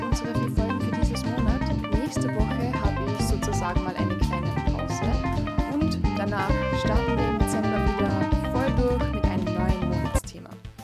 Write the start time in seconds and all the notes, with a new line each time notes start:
0.02 C5
0.12 D4 D5, kick, snare, low agogo, shekere
0.24 D#4, snare
0.35 C3 D#4 C5, high conga, shekere
0.47 muted clean electric guitar stroke
0.57 G2, kick, snare, low agogo, shekere
0.69 C4 C5
0.80 D5, high conga, low conga, shekere
0.93 D#4, snare, low agogo
1.02 C2 D4, kick, shekere
1.15 C4 D5
1.25 D#4, snare, low conga, low agogo, shekere
1.37 C2 A#3 C5, snare, high conga, shekere
1.48 C4 D5, kick, low conga, shekere
1.61 C2 D#4, snare, low agogo
1.70 D4, high conga, low conga, shekere
1.84 D5
1.93 D4 D#4, kick, snare, low agogo, shekere
2.07 snare
2.16 C3 D#4 D5, high conga, shekere
2.28 D#4
2.39 D2 G4, kick, snare, low agogo, shekere
2.51 C4 D5
2.62 high conga, low conga, shekere
2.73 C5, snare, low agogo
2.84 G1 D4 G4, kick, shekere
2.96 C4 C5
3.07 D5, snare, low conga, low agogo, shekere
3.19 G1 A#3 G4, snare, high conga, shekere
3.30 C4, kick, low conga, shekere
3.42 G1 D5, snare, low agogo
3.53 G4, high conga, low conga, shekere
3.65 C5
3.76 D4 D5, kick, snare, low agogo, shekere
3.88 snare
3.98 G2 D#4 C5, high conga, shekere
4.10 D5
4.21 D2, kick, snare, low agogo, shekere
4.33 C5, muted clean electric guitar stroke
4.43 D5, high conga, low conga, shekere
4.56 G4, snare, low agogo
4.67 F1 D4, kick, shekere
4.79 C4 D#5
4.90 F4, snare, low conga, low agogo, shekere
5.02 F1 A#3 G#4, snare, high conga, shekere
5.11 C4 D#5, kick, low conga, shekere
5.24 F1 F4, snare, low agogo
5.35 D4, high conga, low conga, shekere
5.47 D#5, shekere
5.58 D4 F4, kick, snare, low agogo, shekere
5.71 snare
5.81 F2 D#4 D#5, high conga, shekere
5.93 high conga, shekere
6.04 G2 G#4, kick, snare, high conga, low agogo, shekere
6.16 D#5, high conga
6.26 low conga, shekere
6.39 G#4, snare, low conga, low agogo
6.49 C2 D4 D#4 C5, kick, shekere
6.62 D5, muted clean electric guitar stroke
6.72 snare, low conga, low agogo, shekere
6.84 C2 A#3 D#4, snare
6.95 C4 A#4 D5, kick, shekere
7.07 C2 D#5, snare, low agogo
7.17 D4 G#4, low conga, shekere
7.40 G2 D4 G4, kick, snare, low agogo, shekere
7.52 D#4, snare, high conga
7.63 D#4 G4 D5, shekere
7.75 C2 D#5, high conga, shekere
7.86 kick, snare, low agogo, shekere
7.99 G2 C4 D5
8.08 D#4, low conga, shekere
8.21 D#4, snare, low agogo, shekere
8.32 C2 D4, kick, shekere
8.45 C4 D#5
8.54 D#4, snare, low conga, low agogo, shekere
8.67 C2 A#3 D5, snare
8.78 C4, kick, shekere
8.90 C2, snare, low agogo
9.00 D4 D5, low conga, shekere
9.13 D#5
9.24 G2 D4 D#4, kick, snare, low agogo, shekere
9.36 snare, high conga
9.46 D#4 D#5, shekere
9.58 C2 D#4, high conga, shekere
9.69 D5, kick, snare, low agogo, shekere
9.82 D2 C4 D#5
9.91 D#4, snare, low conga, shekere
10.04 D5, snare, low agogo, shekere
10.15 G1 D4 C5, kick